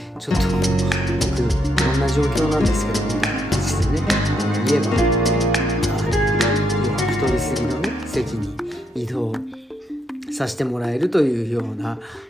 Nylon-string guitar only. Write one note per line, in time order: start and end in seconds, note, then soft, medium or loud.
0.31 1.73 F#3 medium
0.31 1.75 C#4 medium
0.36 1.76 F4 medium
0.36 1.77 A#4 loud
1.76 1.85 F#3 medium
1.76 1.86 C#4 medium
1.76 1.86 F4 medium
1.81 1.87 A#4 loud
2.60 4.04 G#3 medium
2.60 4.05 D#4 medium
2.66 4.06 F#4 medium
2.66 4.08 C5 loud
4.07 4.16 G#3 medium
4.07 4.16 D#4 medium
4.07 4.17 F#4 medium
4.11 4.18 C5 loud
4.91 6.35 A#3 medium
4.91 6.36 F4 medium
4.96 6.37 G#4 medium
4.96 6.38 D5 loud
6.39 6.47 A#3 medium
6.39 6.48 F4 medium
6.39 6.48 G#4 medium
6.39 6.49 D5 loud
7.24 8.66 D#3 medium
7.24 8.67 D#4 medium
7.28 8.68 F#4 medium
7.28 8.70 C#5 loud
8.67 9.52 D#3 medium
8.67 9.53 D#4 medium
8.72 9.55 F#4 medium
8.72 9.56 F5 loud